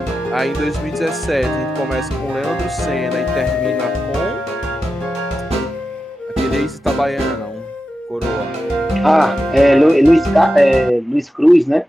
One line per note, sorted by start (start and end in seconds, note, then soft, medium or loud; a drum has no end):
0.07 0.71 F3 medium
0.07 0.18 A#3 medium
0.07 0.23 D4 medium
0.07 0.19 D4 medium
0.07 0.19 G#4 medium
0.07 0.76 A#4 medium
0.07 0.23 A#4 medium
0.07 0.23 D5 medium
0.07 0.23 G#5 medium
0.07 kick medium
0.07 cross-stick medium
0.07 ride soft
0.25 0.87 A#3 medium
0.25 0.87 D4 medium
0.25 0.87 G#4 medium
0.25 0.39 A#4 soft
0.25 0.40 D5 soft
0.25 0.40 G#5 medium
0.39 0.54 D4 soft
0.39 0.54 A#4 soft
0.39 0.54 D5 medium
0.39 0.55 G#5 soft
0.39 cross-stick medium
0.39 ride soft
0.55 0.65 D4 medium
0.55 0.66 A#4 medium
0.55 0.66 D5 medium
0.55 0.66 G#5 medium
0.55 kick medium
0.55 ride medium
0.74 1.39 F3 medium
0.74 1.07 D5 medium
0.74 kick medium
0.74 cross-stick medium
0.74 ride soft
0.92 1.38 A#3 medium
0.92 1.38 D4 medium
0.92 1.38 G#4 medium
1.07 1.23 D4 medium
1.07 1.24 A#4 medium
1.07 1.23 D5 medium
1.07 1.15 F5 medium
1.07 1.22 G#5 medium
1.07 cross-stick medium
1.07 ride soft
1.23 1.41 A#4 soft
1.23 1.41 D5 soft
1.23 1.40 G#5 soft
1.23 kick medium
1.23 ride soft
1.42 2.08 D#3 medium
1.42 2.05 C#4 medium
1.42 1.74 D#4 medium
1.42 1.75 G4 medium
1.42 2.06 G4 medium
1.42 2.06 C5 medium
1.42 1.75 C#5 medium
1.42 1.81 D#5 medium
1.42 1.76 D#5 medium
1.42 kick medium
1.42 cross-stick medium
1.42 ride soft
1.75 1.90 D#4 soft
1.75 1.91 G4 soft
1.75 1.91 C#5 medium
1.75 1.91 D#5 medium
1.75 cross-stick medium
1.75 ride soft
1.91 2.02 D#4 medium
1.91 2.02 G4 medium
1.91 2.02 C#5 medium
1.91 2.02 D#5 medium
1.91 kick medium
1.91 ride soft
2.10 2.75 A#2 medium
2.10 2.39 C#4 medium
2.10 2.39 G4 medium
2.10 2.40 C5 medium
2.10 2.46 G5 loud
2.10 kick medium
2.10 cross-stick medium
2.10 ride soft
2.28 2.43 G4 soft
2.28 2.43 C#5 soft
2.28 2.44 D#5 medium
2.43 2.66 C#4 soft
2.43 2.60 D#4 medium
2.43 2.66 G4 medium
2.43 2.59 G4 medium
2.43 2.66 C5 medium
2.43 2.58 C#5 medium
2.43 2.58 D#5 medium
2.43 2.81 F5 medium
2.43 ride soft
2.59 2.77 G4 soft
2.59 2.76 C#5 soft
2.59 2.76 D#5 soft
2.59 kick medium
2.59 cross-stick medium
2.59 ride soft
2.78 3.43 F3 medium
2.78 3.07 D#4 medium
2.78 2.94 F4 medium
2.78 3.07 G#4 medium
2.78 2.95 G#4 medium
2.78 3.07 C5 medium
2.78 2.95 C5 medium
2.78 4.16 D#5 loud
2.78 2.95 D#5 medium
2.78 kick medium
2.78 cross-stick medium
2.78 ride soft
2.97 3.11 G#4 soft
2.97 3.11 C5 soft
2.97 3.12 D#5 soft
3.10 3.57 D#4 medium
3.10 3.26 F4 soft
3.10 3.57 G#4 medium
3.10 3.27 G#4 soft
3.10 3.58 C5 medium
3.10 3.27 C5 medium
3.10 3.27 D#5 soft
3.10 cross-stick medium
3.10 ride soft
3.27 3.38 F4 medium
3.27 3.38 G#4 medium
3.27 3.38 C5 medium
3.27 3.38 D#5 medium
3.27 kick medium
3.27 ride soft
3.46 4.11 C3 medium
3.46 kick medium
3.46 cross-stick medium
3.46 ride soft
3.64 4.10 D#4 medium
3.64 4.10 G#4 medium
3.64 4.10 C5 medium
3.79 3.96 F4 medium
3.79 3.95 G#4 medium
3.79 3.95 C5 medium
3.79 3.94 D#5 medium
3.79 cross-stick medium
3.79 ride soft
3.95 4.13 G#4 soft
3.95 4.13 C5 soft
3.95 4.12 D#5 medium
3.95 kick medium
3.95 ride soft
4.14 4.79 A#3 medium
4.14 4.34 F4 soft
4.14 4.35 G#4 medium
4.14 4.46 A#4 medium
4.14 4.84 C#5 medium
4.14 4.35 C#5 medium
4.14 4.47 C#5 medium
4.14 4.47 F5 medium
4.14 4.48 G#5 medium
4.14 kick medium
4.14 cross-stick medium
4.14 ride medium
4.46 4.93 F4 medium
4.46 4.93 G#4 medium
4.46 4.62 A#4 soft
4.46 4.94 C#5 medium
4.46 4.62 C#5 medium
4.46 4.62 F5 soft
4.46 4.63 G#5 medium
4.46 cross-stick medium
4.46 ride soft
4.63 4.73 A#4 medium
4.63 4.74 C#5 medium
4.63 4.74 F5 medium
4.63 4.74 G#5 medium
4.63 kick medium
4.63 ride soft
4.81 5.47 F3 medium
4.81 5.18 C5 medium
4.81 kick medium
4.81 cross-stick medium
4.81 ride soft
5.00 5.46 F4 medium
5.00 5.46 G#4 medium
5.00 5.46 C#5 medium
5.00 5.15 C#5 soft
5.00 5.15 F5 soft
5.00 5.16 G#5 soft
5.15 5.32 A#4 medium
5.15 5.50 C#5 medium
5.15 5.32 C#5 medium
5.15 5.31 F5 medium
5.15 5.30 G#5 medium
5.15 ride soft
5.31 5.49 C#5 soft
5.31 5.49 F5 soft
5.31 5.48 G#5 soft
5.31 kick medium
5.31 cross-stick medium
5.31 ride soft
5.50 5.62 C4 loud
5.50 5.62 E4 loud
5.50 5.62 G4 loud
5.50 5.62 A#4 medium
5.50 6.15 C5 medium
5.50 5.62 C5 medium
5.50 5.62 E5 medium
5.50 kick medium
5.50 snare medium
6.18 6.56 A#4 medium
6.36 6.47 C4 loud
6.36 6.47 E4 medium
6.36 6.47 G4 loud
6.36 6.47 A#4 medium
6.36 6.47 C5 medium
6.36 6.47 E5 medium
6.36 kick medium
6.36 snare medium
6.50 6.62 C4 medium
6.50 6.62 E4 medium
6.50 6.62 G4 medium
6.50 6.63 A#4 medium
6.50 6.63 C5 medium
6.50 6.63 E5 medium
6.50 kick medium
6.50 snare medium
6.86 6.97 C4 medium
6.86 6.97 E4 medium
6.86 6.97 G4 medium
6.86 6.98 A#4 medium
6.86 7.21 C5 medium
6.86 6.98 C5 medium
6.86 6.98 E5 medium
6.86 kick medium
6.86 snare medium
7.18 7.30 C4 medium
7.18 7.30 E4 medium
7.18 7.30 G4 medium
7.18 7.30 A#4 medium
7.18 7.30 C5 medium
7.18 7.55 C#5 medium
7.18 7.30 E5 medium
7.18 kick medium
7.18 snare medium
7.54 7.90 C5 medium
7.88 8.22 A#4 medium
8.21 8.86 C3 medium
8.21 8.34 A#3 medium
8.21 8.38 F4 medium
8.21 8.34 F4 medium
8.21 8.34 G4 medium
8.21 8.38 A#4 medium
8.21 8.38 C5 medium
8.21 8.39 F5 medium
8.21 kick medium
8.21 cross-stick medium
8.21 crash medium
8.40 9.02 A#3 medium
8.40 9.02 F4 medium
8.40 9.02 G4 medium
8.40 8.54 A#4 soft
8.40 8.54 C5 soft
8.40 8.54 F5 soft
8.54 8.92 A#4 medium
8.54 muted cavaquinho stroke soft
8.54 cross-stick medium
8.54 ride soft
8.70 9.05 A#4 medium
8.70 9.05 C5 medium
8.70 9.04 F5 medium
8.70 kick medium
8.70 ride soft
8.89 9.54 G3 medium
8.89 9.92 C5 medium
8.89 kick medium
8.89 cross-stick medium
8.89 ride soft
9.07 9.36 A#3 medium
9.07 9.36 F4 medium
9.07 9.36 G4 medium
9.07 9.22 A#4 soft
9.07 9.22 C5 soft
9.07 9.22 F5 soft
9.21 9.39 F4 soft
9.21 9.38 A#4 medium
9.21 9.38 C5 soft
9.21 9.37 F5 medium
9.21 cross-stick medium
9.21 ride soft
9.37 9.51 A#3 medium
9.37 9.51 F4 medium
9.37 9.51 G4 medium
9.37 9.56 A#4 soft
9.37 9.55 C5 medium
9.37 9.55 F5 medium
9.37 kick medium
9.37 ride soft
9.57 10.22 C3 medium
9.57 10.20 A#3 medium
9.57 9.73 F4 medium
9.57 10.20 F4 medium
9.57 10.20 G4 medium
9.57 9.73 A#4 medium
9.57 9.73 C5 medium
9.57 9.74 F5 medium
9.57 kick medium
9.57 cross-stick medium
9.57 ride medium
9.75 9.89 A#4 soft
9.75 9.89 C5 soft
9.75 9.89 F5 medium
9.89 muted cavaquinho stroke soft
9.89 cross-stick medium
9.89 ride soft
10.05 10.40 A#4 medium
10.05 10.40 C5 medium
10.05 10.39 F5 medium
10.05 kick medium
10.05 ride soft
10.25 10.89 G3 medium
10.25 10.45 A#3 medium
10.25 10.45 F4 medium
10.25 10.45 G4 medium
10.25 kick medium
10.25 cross-stick medium
10.25 ride soft
10.42 10.56 A#4 medium
10.42 10.57 C5 medium
10.42 10.58 F5 medium
10.57 10.80 A#3 medium
10.57 10.74 F4 soft
10.57 10.80 F4 medium
10.57 10.80 G4 medium
10.57 10.73 A#4 soft
10.57 10.72 C5 soft
10.57 10.71 F5 soft
10.57 ride soft
10.72 10.90 A#4 soft
10.72 10.90 C5 soft
10.72 10.90 F5 soft
10.72 kick medium
10.72 cross-stick medium
10.72 ride medium